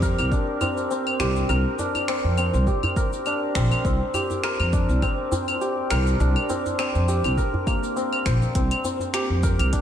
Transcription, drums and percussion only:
0.02 kick, shaker
0.19 djembe slap, djembe tone, claves, shaker
0.32 kick, shaker
0.61 djembe slap, djembe tone, djembe bass, claves, shaker
0.77 shaker
0.91 shaker
1.07 claves
1.20 finger snap, djembe slap, shaker
1.36 djembe slap, shaker
1.49 claves, shaker
1.79 djembe tone, shaker
1.95 djembe slap, djembe tone, claves, shaker
2.08 finger snap, shaker
2.38 claves, shaker
2.53 djembe slap, djembe tone, shaker
2.67 kick, shaker
2.83 djembe slap, djembe bass, claves
2.97 kick, shaker
3.13 shaker
3.26 claves, shaker
3.55 finger snap, kick, shaker
3.71 djembe slap, claves, shaker
3.85 kick, shaker
4.14 djembe tone, claves, shaker
4.30 djembe slap, djembe tone, shaker
4.44 finger snap, shaker
4.60 claves
4.73 kick, shaker
4.89 djembe slap, djembe tone, shaker
5.02 kick, claves, shaker
5.32 djembe slap, djembe tone, djembe bass, shaker
5.48 claves, shaker
5.61 shaker
5.90 finger snap, djembe slap, claves, shaker
6.07 djembe slap, shaker
6.20 shaker
6.36 claves
6.49 djembe tone, shaker
6.66 djembe slap, djembe tone, shaker
6.79 finger snap, claves, shaker
6.95 shaker
7.08 shaker
7.24 djembe slap, djembe tone, claves, shaker
7.38 kick, shaker
7.54 djembe slap, djembe bass
7.67 kick, claves, shaker
7.83 shaker
7.97 shaker
8.13 claves
8.26 finger snap, kick, shaker
8.42 djembe slap, shaker
8.55 kick, closed hi-hat, shaker
8.71 closed hi-hat, claves
8.84 djembe tone, shaker
9.00 djembe slap, djembe tone, shaker
9.14 finger snap, closed hi-hat, claves, shaker
9.43 kick, shaker
9.59 closed hi-hat, djembe slap, djembe tone, claves, shaker
9.73 kick, closed hi-hat, shaker

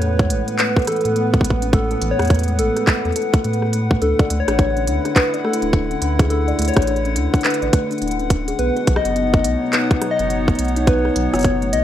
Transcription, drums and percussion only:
0.02 closed hi-hat
0.19 kick, closed hi-hat
0.30 closed hi-hat
0.48 closed hi-hat
0.59 clap, closed hi-hat
0.76 kick, closed hi-hat
0.79 closed hi-hat
0.82 closed hi-hat
0.85 cross-stick, closed hi-hat
0.87 closed hi-hat
0.92 closed hi-hat
0.96 closed hi-hat
1.01 closed hi-hat
1.05 closed hi-hat
1.16 closed hi-hat
1.34 kick, closed hi-hat
1.41 kick, closed hi-hat
1.50 kick
1.62 closed hi-hat
1.73 kick, closed hi-hat
1.91 closed hi-hat
2.02 closed hi-hat
2.19 cross-stick, closed hi-hat
2.22 closed hi-hat
2.25 closed hi-hat
2.27 closed hi-hat
2.30 kick, closed hi-hat
2.35 closed hi-hat
2.39 closed hi-hat
2.43 closed hi-hat
2.48 closed hi-hat
2.59 closed hi-hat
2.77 cross-stick, closed hi-hat
2.87 kick, clap, closed hi-hat
3.05 closed hi-hat
3.12 closed hi-hat
3.16 closed hi-hat
3.22 closed hi-hat
3.34 kick, closed hi-hat
3.44 closed hi-hat
3.53 closed hi-hat
3.62 cross-stick
3.73 closed hi-hat
3.91 kick
4.02 closed hi-hat
4.19 kick, closed hi-hat
4.30 closed hi-hat
4.48 cross-stick, closed hi-hat
4.59 kick, closed hi-hat
4.77 closed hi-hat
4.87 closed hi-hat
5.05 cross-stick, closed hi-hat
5.16 kick, clap, closed hi-hat
5.34 closed hi-hat
5.45 cross-stick
5.53 closed hi-hat
5.62 closed hi-hat
5.73 kick, closed hi-hat
5.91 closed hi-hat
6.02 closed hi-hat
6.19 kick, closed hi-hat
6.30 closed hi-hat
6.48 closed hi-hat
6.59 closed hi-hat
6.62 closed hi-hat
6.68 closed hi-hat
6.74 kick, cross-stick, closed hi-hat
6.77 closed hi-hat
6.82 closed hi-hat
6.87 closed hi-hat
6.96 closed hi-hat
7.05 closed hi-hat
7.16 closed hi-hat
7.34 kick, closed hi-hat
7.41 clap, closed hi-hat
7.44 closed hi-hat
7.50 closed hi-hat
7.54 closed hi-hat
7.62 closed hi-hat
7.73 kick, closed hi-hat
7.91 closed hi-hat
7.98 closed hi-hat
8.02 closed hi-hat
8.08 closed hi-hat
8.11 closed hi-hat
8.19 closed hi-hat
8.30 kick, closed hi-hat
8.48 closed hi-hat
8.59 closed hi-hat
8.77 closed hi-hat
8.87 kick, closed hi-hat
8.96 cross-stick
9.05 closed hi-hat
9.16 closed hi-hat
9.34 kick, closed hi-hat
9.44 closed hi-hat
9.73 cross-stick, clap, closed hi-hat
9.91 kick, closed hi-hat
10.02 cross-stick, closed hi-hat
10.19 closed hi-hat
10.30 closed hi-hat
10.48 kick, closed hi-hat
10.55 closed hi-hat
10.59 closed hi-hat
10.65 closed hi-hat
10.68 closed hi-hat
10.76 closed hi-hat
10.87 kick, closed hi-hat
11.05 cross-stick
11.16 closed hi-hat
11.34 cross-stick, closed hi-hat
11.35 closed hi-hat
11.39 closed hi-hat
11.41 closed hi-hat
11.43 closed hi-hat
11.44 kick, closed hi-hat
11.62 closed hi-hat
11.73 closed hi-hat

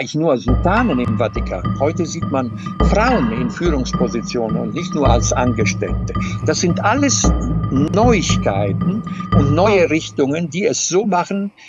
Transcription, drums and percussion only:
0.48 taiko, taiko low-mid, taiko high, high woodblock
0.77 taiko rim, taiko high
0.92 taiko high, high woodblock
1.06 taiko low-mid, taiko high, high woodblock
1.35 taiko, taiko high, high woodblock
1.63 taiko low-mid, taiko high, high woodblock
1.95 taiko high
2.08 taiko high
2.22 taiko low-mid, taiko high, high woodblock
2.51 taiko high
2.66 taiko high, high woodblock
2.80 taiko, taiko mid, taiko high, high woodblock
3.08 taiko rim, taiko high
3.22 taiko high, high woodblock
3.37 taiko mid, taiko high, high woodblock
3.65 taiko, taiko high, high woodblock
3.80 taiko high
3.93 taiko mid, taiko high, high woodblock
4.36 taiko high
4.49 taiko mid, taiko high, high woodblock
4.78 taiko high, high woodblock
4.92 taiko high, high woodblock
5.05 taiko, taiko low-mid, taiko high, high woodblock
5.34 taiko high
5.47 taiko low-mid, taiko high, high woodblock
5.60 taiko low-mid, taiko high, high woodblock
5.88 taiko, taiko low-mid, taiko high, high woodblock
6.02 taiko low-mid, taiko high
6.15 taiko low-mid, taiko high, high woodblock
6.29 taiko low-mid
6.42 taiko low-mid, taiko high
6.56 taiko high
6.69 taiko low-mid, taiko high, high woodblock
6.96 taiko low-mid, taiko high, high woodblock
7.11 taiko high, high woodblock
7.24 taiko, taiko low-mid, taiko mid, taiko high, high woodblock
7.50 taiko low-mid, taiko mid, taiko high
7.63 taiko low-mid, taiko mid, taiko high, high woodblock
7.76 taiko low-mid, taiko mid, taiko high, high woodblock
8.02 taiko, taiko low-mid, taiko mid, taiko high, high woodblock
8.17 taiko high
8.29 taiko, taiko low-mid, taiko mid, taiko high, high woodblock
8.55 taiko low-mid, taiko mid, taiko high
8.68 taiko low-mid, taiko mid, taiko high
8.81 taiko low-mid, taiko mid, taiko high, high woodblock
9.07 taiko high, high woodblock
9.20 taiko high, high woodblock
9.32 taiko, taiko low-mid, taiko mid, taiko high, high woodblock

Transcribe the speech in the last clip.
ich nur Sultanen im Vatikan. Heute sieht man Frauen in Führungspositionen und nicht nur als Angestellte. Das sind alles Neuigkeiten und neue Richtungen, die es so machen